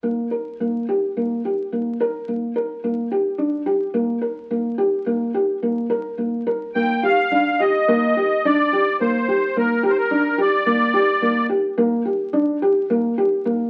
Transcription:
<<
  \new Staff \with { instrumentName = "Accordion" } { \time 7/8 \key bes \mixolydian \tempo 4 = 108 r2. r8 | r2. r8 | r2. r8 | r4. g''8 f''4 ees''8~ |
ees''4 d''4 c''4 bes'8 | bes'32 c''32 bes'8. d''2 r8 | r2. r8 | }
  \new Staff \with { instrumentName = "Felt piano" } { \time 7/8 \key bes \mixolydian bes8 bes'8 bes8 g'8 bes8 g'8 bes8 | bes'8 bes8 bes'8 bes8 g'8 d'8 g'8 | bes8 bes'8 bes8 g'8 bes8 g'8 bes8 | bes'8 bes8 bes'8 bes8 g'8 d'8 g'8 |
bes8 g'8 d'8 g'8 bes8 g'8 bes8 | g'8 d'8 g'8 bes8 g'8 bes8 g'8 | bes8 g'8 d'8 g'8 bes8 g'8 bes8 | }
>>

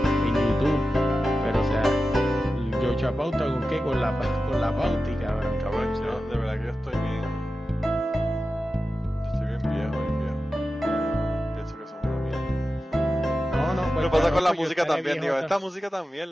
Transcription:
<<
  \new Staff \with { instrumentName = "Upright piano" } { \time 4/4 \key c \major \tempo 4 = 100 << { r4. e''16 f''16 g''8 a''16 b''16 c'''8 a''8 | r8 c''4 <e' e''>8 <c' c''>8 <b b'>8 <c' c''>8 <d' d''>8 | <d' d''>4 <c' c''>8 <a a'>2 c''8 | <c' c''>4 <e' e''>8 <e' e''>2 r8 |
r8 <c' c''>4 <d' d''>8 <e' e''>4. r8 | r8 <c' c''>4 <e' e''>8 <c' c''>8 <b b'>8 <c' c''>8 <d' d''>8 | } \\ { <c' d' g' c''>8 <c' d' g' d''>8 <c' d' g' c''>8 <c' d' g' c''>8 <c' d' g' c''>8 <c' d' g' c''>8 <c' d' g' d''>8 <c' d' g' b'>8 | r1 | r1 | r1 |
r1 | r1 | } >> }
  \new Staff \with { instrumentName = "Upright piano" } { \clef bass \time 4/4 \key c \major g,4. r2 r8 | r8 <e g c'>2.~ <e g c'>8 | <f a c'>8 r2. <e a c'>8~ | <e a c'>4 r2. |
<e a d'>4. r8 <e a d'>8 r4. | <e g c'>4. <e g c'>8 r2 | }
  \new Staff \with { instrumentName = "Fingered electric bass" } { \clef bass \time 4/4 \key c \major g,,8. g,,8. a,,4 g,,4 b,,8 | c,8. c,8 r16 d,4 c,8 g,,8 g,,8 | f,,8. f,,4.~ f,,16 c,4 a,,8~ | a,,8. a,,8 r16 a,,4 a,,8 g,,8 c,8 |
d,8. d,4.~ d,16 a,,4 r8 | c,8. c,8 r16 d,4 c,8 g,,8 g,,8 | }
>>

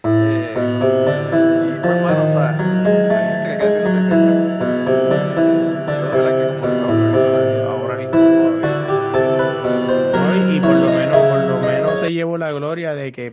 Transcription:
\new Staff \with { instrumentName = "Harpsichord" } { \clef bass \time 4/4 \key e \phrygian \tempo 4 = 60 << { a,8 b,16 c16 d16 e8 f16 dis8 fis16 gis16 a8 gis16 fis16 | e8 b,16 c16 d16 e8 d16 c8 b,16 a,16 c4 | e'8 fis'16 g'16 a'16 b'8 c''16 ais'8 cis''16 dis''16 e''8 dis''16 cis''16 | } \\ { r1 | r1 | e8 d8 c8 b,8 fis8 e8 cis4 | } >> }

